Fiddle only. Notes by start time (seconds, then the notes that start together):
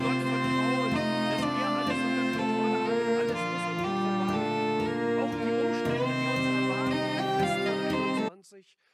0.00 C5
0.23 C5
0.95 D#5
1.42 D5
1.90 C5
2.38 A4
2.85 A#4
3.35 F4
3.84 G4
4.33 A4
4.86 A#4
5.37 A#4
5.89 C5
6.91 D#5
7.18 G5
7.43 F5
7.66 D#5
7.93 C5
8.17 A4